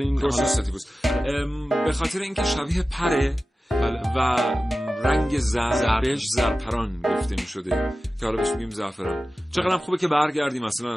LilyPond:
<<
  \new Staff \with { instrumentName = "Steel-string acoustic guitar" } { \time 4/4 \key c \minor \tempo 4 = 90 r8 <ees' g' d''>8 r8 <ees' g' d''>8 r8 <ees' bes' c''>8 r8 <ees' bes' c''>8 | r8 <f' aes' c''>8 r8 <f' aes' c''>8 r8 <g' bes' ees''>8 r8 <g' bes' ees''>8 | r8 <ees' g' d''>8 r8 <ees' g' d''>8 r8 <ees' bes' c''>8 r8 <ees' bes' c''>8 | r8 <f' aes' c''>8 r8 <f' aes' c''>8 r8 <g' bes' ees''>8 r8 <g' bes' ees''>8 | }
  \new Staff \with { instrumentName = "Grand piano" } { \time 4/4 \key c \minor << { r1 | r4. f''8 g''16 f''16 aes''16 g''16 ees''16 d''16 c''8 | r1 | r1 | } \\ { r8 <c' d' ees' g'>8 r8 <c' d' ees' g'>8 r8 <bes c' ees' aes'>8 r8 <bes c' ees' aes'>8 | r8 <aes c' f' aes'>8 r8 <aes c' f' g'>8 r8 <g bes ees' g'>8 r8 <g bes ees' g'>8 | r8 <c' d' ees' g'>8 r8 <c' d' ees' g'>8 r8 <bes c' ees' aes'>8 r8 <bes c' ees' g'>8 | r8 <aes c' f' aes'>8 r8 <aes c' f' bes'>8 r8 <g bes ees' g'>8 r8 <g bes ees' g'>8 | } >> }
  \new Staff \with { instrumentName = "808-style bass" } { \clef bass \time 4/4 \key c \minor c,8. aes,,16 r8 g,,8 aes,,8 r4. | f,,8. aes,,16 r8 c,8 ees,8 r4 bes,,8 | c,8. aes,,16 r8 g,,8 aes,,8 r4. | f,,8. aes,,16 r8 c,8 ees,8 r4 d,8 | }
  \new DrumStaff \with { instrumentName = "Drums" } \drummode { \time 4/4 bd8. bd16 r8 <bd sn>8 r8. bd16 sn8 bd8 | <hh bd>8. bd16 hh8 bd8 hh8 sn16 bd16 <hh sn>8 bd8 | <hh bd>8. bd16 hh8 <bd sn>8 hh8. bd16 <hh sn>8 bd8 | hh4 hh4 hh8 sn8 <hh ss sn>4 | }
>>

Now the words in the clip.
این کروسوس ساتیووس. آره. به خاطر اینکه شبیه پره بله. و رنگ زر زرپران گفته می شده که حالا بهش میگیم زعفران چقدر هم خوبه که برگردیم مثلا